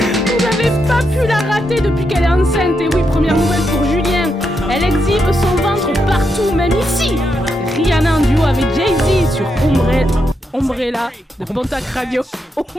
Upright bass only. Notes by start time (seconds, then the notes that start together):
0.64 D2
1.78 C2
2.16 C2
2.54 D2
2.92 F1
3.30 G1
4.81 G1
5.20 F1
5.57 F1
5.95 G1
6.52 B1
6.72 A#1
7.85 G#1
8.23 G#1
8.61 A#1
8.99 F1
9.56 F1
9.75 E1